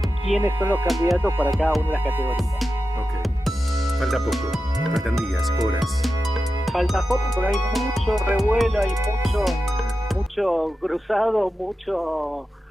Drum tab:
CC |------------------------------------------------|------------------------------------------------|x-----------------------------------------------|------------------------------------------------|
HH |------------------------------------------------|------------------o-----------------------------|x-----x-----x-----x-----x-----x-----x-----x-----|x-----x-----x-----x-----x-----x-----x-----x-----|
SD |------------------------o-----------------------|------------------------o-----------------------|------------------------o--------------r--------|------------------------o--------r--------r-----|
BD |o-----------------------------o-----------o-----|o-----------------o-----------------------o-----|o-----------------------------o-----------o-----|o-----------------o-----------------------o-----|

CC |------------------------------------------------|------------------------------------------------|
HH |x-----x-----x-----x-----x-----x-----x-----x-----|x-----x-x-x-x-----o-----x-----x-----x-----x-----|
SD |------------------------o--------------r--------|------------------------o--------r--------r-----|
BD |o-----------------------------o-----------o-----|o-----------------o-----------------------o-----|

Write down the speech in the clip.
quiénes son los candidatos para cada una de las categorías. Ok, falta poco, faltan días, horas falta poco porque hay mucho revuelo, hay mucho mm. mucho cruzado, mucho